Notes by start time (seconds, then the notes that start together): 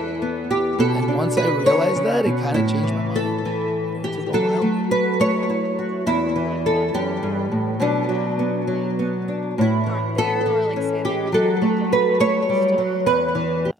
Already playing: E2 E3 E4 A4
0.22 B3
0.51 G4
0.79 B2 A4
1.08 D4
1.37 B4
1.66 D3 C#5
1.95 C#3
2.25 B2
2.54 A2 E4
2.83 E3
3.16 A4
3.45 E3
4.04 G4
4.33 F#3 A4
4.62 A3
4.91 B4
5.20 A3 C#5
5.50 E4
5.79 F#4
6.06 E2 E4
6.36 E3
6.66 A4
6.94 F#2 G4
7.23 G2
7.52 A2
7.80 B2 F#3 B3 D4
8.09 F#3
8.39 B3
8.67 F#3
8.99 B3
9.28 D4
9.58 A2 E4
9.86 E3
10.18 A4
10.46 E3
10.76 C#4
11.05 G4
11.32 F#3 A4
11.62 A3
11.92 B4
12.20 A3 C#5
12.49 G3
12.78 F#3
13.06 E2 B4
13.35 E3
13.65 G4